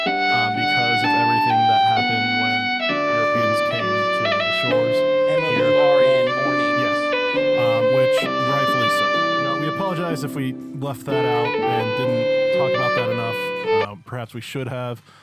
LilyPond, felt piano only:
\new Staff \with { instrumentName = "Felt piano" } { \clef bass \time 3/4 \key d \mixolydian \tempo 4 = 66 g,8 d8 d'4 b4 | d,8 a,8 fis4 d4 | d,8 b,8 d'4 d4 | c,8 g,8 e4 c4 |
d,8 a,8 d8 fis4. | }